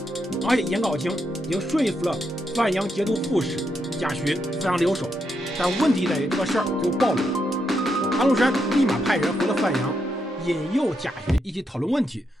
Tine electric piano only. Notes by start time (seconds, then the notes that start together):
Already playing: G3 C#4 D#4 F4 C5
0.30 G3 C4 D#4 F4
0.35 A#4
3.04 F3 C4 D4 D#4
3.09 A#4
5.79 G3 C4 D#4 F4
5.83 A#4
6.64 G3 C4 D#4 F4
6.69 A#4
7.16 G3 C4 D#4 F4
7.20 A#4
8.01 G3 C4 D#4 F4
8.06 A#4
8.53 G3 C#4 D#4 F4
8.57 C5
9.39 G3 C#4 D#4 F4
9.43 C5
11.27 G3 C4 D#4 F4
11.32 A#4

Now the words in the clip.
而且颜杲卿已经说服了范阳节度副使贾询范阳留守。但问题在于这个事儿就暴露了，安禄山立马派人回了范阳，引诱贾询一起讨论问题。